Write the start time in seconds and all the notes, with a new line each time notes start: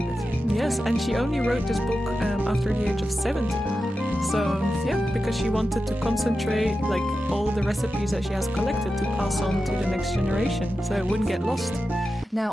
Already playing: A#1 F3 F4 F5
0.00 A#5, long guiro, claves
0.16 G#3 G#4 A#4
0.32 D#2, low conga, short guiro, claves
0.48 A#3 A#4 D5, low conga, short guiro
0.63 G3 G4 G5, high conga, long guiro
0.78 A#3 A#4 D5, high conga
0.96 G3 G5, high conga, short guiro, claves
1.10 A#1 A#3 A#4 D5, high conga, short guiro
1.27 F3 F5, high conga, long guiro
1.42 A#3 A#4 D5, high conga, claves
1.59 G1 G3, high conga, short guiro
1.63 G5
1.74 G3 A#3 G4 G5, high conga, short guiro
1.79 A#5
1.91 high conga, long guiro, claves
2.06 B2 A#4 D#5, high conga
2.22 high conga, short guiro
2.38 B1 G3 G4 G5, high conga, short guiro
2.54 high conga, low conga, long guiro, claves
2.70 B3 B4 D#5, high conga, low conga
2.85 C2 G3 G4 G5, high conga, short guiro, claves
3.01 high conga, short guiro
3.17 G3 G4 G5, high conga, long guiro
3.33 A#3 A#4 C5, high conga
3.49 G#3 G#5, high conga, short guiro, claves
3.64 G2 A#3 A#4 C5, high conga, short guiro
3.80 A#3 A#5, high conga, long guiro
3.96 A#3 C4 A#4 C5 C6, high conga, claves
4.11 D#2, high conga, short guiro
4.28 G3 D4 G4 G5 D6, short guiro
4.43 C#4 C#6, high conga, long guiro, claves
4.60 A#3 A#4 C#5 A#5, high conga
4.75 high conga, short guiro
4.91 A#1 G3 G4 G5, high conga, short guiro
5.07 high conga, low conga, long guiro, claves
5.23 A#3 A#4 C#5, high conga
5.39 G#1 G3 G4 G5, high conga, short guiro, claves
5.55 high conga, short guiro
5.71 G#3 G#4 G#5, high conga, long guiro
5.87 C4 C5 D#5, high conga
6.02 G#3 G#5, high conga, short guiro, claves
6.18 D#2 C4 C5 D#5, high conga, short guiro
6.33 G3 G5, high conga, long guiro
6.49 C4 C5 D#5, high conga, claves
6.63 D2 G#3 G#5, high conga, short guiro
6.79 G#3 C4 G#4 G#5 C6, high conga, short guiro
6.98 long guiro, claves
7.13 C4 C5 D5, high conga
7.29 high conga, short guiro
7.45 C#2 G#3 G#4 G#5, high conga, short guiro
7.61 high conga, low conga, long guiro, claves
7.77 B3 B4 C#5, high conga, low conga
7.93 C2 G#3 G#4 G#5, high conga, short guiro, claves
8.09 high conga, short guiro
8.24 G3 G4 G5, high conga, long guiro
8.40 A#3 A#4 C5, high conga
8.56 G#3 G#5, high conga, short guiro, claves
8.72 C2 A#3 A#4 C5, high conga, short guiro
8.88 G3 G5, high conga, long guiro
9.04 G#3 A#3 A#4 C5 G#5, high conga, claves
9.19 G#1 G3 G5, high conga, short guiro
9.36 G#3 G#4 G#5, high conga, short guiro
9.51 F#3 F#5, high conga, long guiro, claves
9.67 B3 B4 D#5, high conga
9.83 F3 F5, high conga, short guiro
9.98 F1 F3 F4 F5, high conga, short guiro
10.14 D#3 D#5, high conga, low conga, long guiro, claves
10.29 A3 A4 C5, high conga, low conga
10.45 A#1 F3 F4 F5, high conga, short guiro, claves
10.62 high conga, short guiro
10.78 F3 F4 F5, high conga, long guiro
10.93 high conga
11.09 A3 A4 A#4, high conga, short guiro, claves
11.25 F2 F3 F4 F5, high conga, short guiro
11.41 A5, high conga, long guiro
11.57 A#3 A4 A#4 C5, high conga, claves
11.73 A#1 F5, high conga, short guiro
11.89 F3 F4 F5 A5, short guiro
12.04 G#5, high conga, long guiro, claves
12.20 high conga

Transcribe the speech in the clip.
busy. Yes, and she only wrote this book um, after the age of 70. So yeah, because she wanted to concentrate like all the recipes that she has collected to pass on to the next generation, so That it wouldn't get lost. Now,